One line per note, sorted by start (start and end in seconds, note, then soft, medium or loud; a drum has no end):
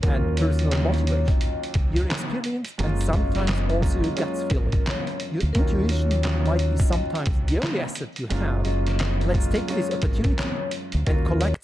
0.02 1.24 D#2 loud
0.02 0.68 D#2 medium
0.02 0.69 F#3 medium
0.02 0.69 A#3 medium
0.02 0.69 C#4 medium
0.02 0.34 A#4 loud
0.02 kick loud
0.02 closed hi-hat medium
0.07 0.70 F4 loud
0.37 0.69 C#5 medium
0.37 closed hi-hat medium
0.59 closed hi-hat soft
0.71 2.33 D#2 medium
0.71 2.34 F#3 medium
0.71 2.34 A#3 medium
0.71 2.34 C#4 medium
0.71 2.35 F4 medium
0.71 1.25 C#5 medium
0.71 snare loud
0.71 clap medium
0.71 closed hi-hat loud
0.94 closed hi-hat soft
1.07 closed hi-hat medium
1.27 1.59 D#5 medium
1.27 kick medium
1.27 closed hi-hat soft
1.41 closed hi-hat medium
1.63 closed hi-hat soft
1.74 2.04 C#2 medium
1.74 kick medium
1.74 closed hi-hat medium
1.96 closed hi-hat medium
2.10 snare loud
2.10 clap medium
2.10 closed hi-hat medium
2.44 closed hi-hat medium
2.65 closed hi-hat soft
2.78 4.00 F#1 loud
2.78 3.10 F#2 medium
2.78 3.11 G#3 medium
2.78 3.12 A#3 medium
2.78 3.12 C#4 medium
2.78 3.12 F4 loud
2.78 closed hi-hat medium
3.01 closed hi-hat soft
3.12 3.78 F#2 medium
3.12 3.78 G#3 medium
3.12 3.78 A#3 medium
3.12 3.78 C#4 medium
3.12 3.79 F4 medium
3.12 4.14 D#5 medium
3.12 kick medium
3.12 closed hi-hat medium
3.35 snare soft
3.35 closed hi-hat medium
3.47 snare loud
3.47 clap medium
3.47 closed hi-hat loud
3.70 closed hi-hat soft
3.80 4.14 F#2 medium
3.80 4.14 G#3 medium
3.80 4.14 A#3 medium
3.80 4.15 C#4 medium
3.80 4.15 F4 medium
3.80 kick medium
3.80 closed hi-hat medium
4.04 closed hi-hat soft
4.16 5.46 F#2 medium
4.16 5.46 G#3 medium
4.16 5.47 A#3 medium
4.16 5.47 C#4 medium
4.16 5.47 F4 loud
4.16 4.48 C#5 medium
4.16 closed hi-hat medium
4.50 4.80 G#1 medium
4.50 4.82 A#4 medium
4.50 kick medium
4.50 closed hi-hat medium
4.72 kick medium
4.72 closed hi-hat medium
4.86 5.18 C#5 medium
4.86 snare loud
4.86 clap medium
4.86 closed hi-hat medium
5.07 closed hi-hat soft
5.20 closed hi-hat medium
5.40 5.53 D2 medium
5.40 closed hi-hat soft
5.53 6.76 D#2 loud
5.53 6.20 D#2 medium
5.53 6.21 F#3 medium
5.53 5.85 A#4 loud
5.53 kick loud
5.53 closed hi-hat medium
5.57 6.21 A#3 medium
5.57 6.21 C#4 medium
5.57 6.21 F4 medium
5.89 6.21 C#5 medium
5.89 closed hi-hat medium
6.11 closed hi-hat soft
6.22 7.85 D#2 medium
6.22 7.85 F#3 medium
6.22 7.86 A#3 medium
6.22 7.86 C#4 medium
6.22 7.86 F4 medium
6.22 snare loud
6.22 clap medium
6.22 closed hi-hat loud
6.46 closed hi-hat soft
6.59 closed hi-hat medium
6.78 7.10 D#5 medium
6.78 kick medium
6.78 closed hi-hat soft
6.93 closed hi-hat medium
7.15 closed hi-hat soft
7.26 7.55 C#2 medium
7.26 kick medium
7.26 closed hi-hat medium
7.48 closed hi-hat medium
7.62 snare loud
7.62 clap medium
7.62 closed hi-hat medium
7.95 closed hi-hat medium
8.16 closed hi-hat soft
8.30 9.52 F#1 loud
8.30 8.62 F#2 medium
8.30 8.63 G#3 medium
8.30 8.63 A#3 medium
8.30 8.64 C#4 medium
8.30 8.64 F4 loud
8.30 closed hi-hat medium
8.64 9.29 F#2 medium
8.64 9.30 G#3 medium
8.64 9.30 A#3 medium
8.64 9.30 C#4 medium
8.64 9.30 F4 medium
8.64 9.64 D#5 medium
8.64 closed hi-hat medium
8.87 snare soft
8.87 closed hi-hat medium
8.99 snare loud
8.99 clap medium
8.99 closed hi-hat loud
9.21 closed hi-hat soft
9.32 9.65 F#2 medium
9.32 9.66 G#3 medium
9.32 9.66 A#3 medium
9.32 9.66 C#4 medium
9.32 9.67 F4 loud
9.32 kick medium
9.32 closed hi-hat medium
9.55 closed hi-hat soft
9.68 10.98 F#2 medium
9.68 10.98 G#3 medium
9.68 10.98 A#3 medium
9.68 10.99 C#4 medium
9.68 10.99 F4 loud
9.68 10.01 C#5 medium
9.68 closed hi-hat medium
9.91 closed hi-hat soft
10.02 10.31 G#1 medium
10.02 10.35 A#4 medium
10.02 kick medium
10.02 closed hi-hat medium
10.24 kick medium
10.24 closed hi-hat medium
10.38 10.69 C#5 medium
10.38 snare loud
10.38 clap medium
10.38 closed hi-hat medium
10.71 closed hi-hat medium
10.92 11.05 D2 medium
10.92 closed hi-hat soft
11.06 11.54 D#2 loud
11.06 11.54 F#3 medium
11.06 11.54 A#3 medium
11.06 11.54 C#4 medium
11.06 11.54 F4 loud
11.06 11.38 A#4 loud
11.06 kick loud
11.06 closed hi-hat medium
11.41 11.54 C#5 medium
11.41 closed hi-hat medium